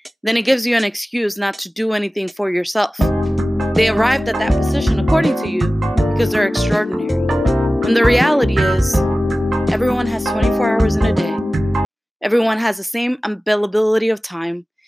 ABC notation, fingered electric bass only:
X:1
M:4/4
L:1/16
Q:"Swing 16ths" 1/4=81
K:Fm
V:1 name="Fingered electric bass" clef=bass
z16 | F,,,8 =D,,2 D,, =D, z2 A,,,2 | G,,,2 z B,,, z2 F,,,2 C,,2 z C,, z C,, _G,,,2 | F,,,8- F,,, z E,, F,, z2 _G,,,2 |]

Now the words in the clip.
then it gives you an excuse not to do anything for yourself. They arrived at that position, according to you, because they're extraordinary. When the reality is, everyone has 24 hours in a day, everyone has the same availability of time.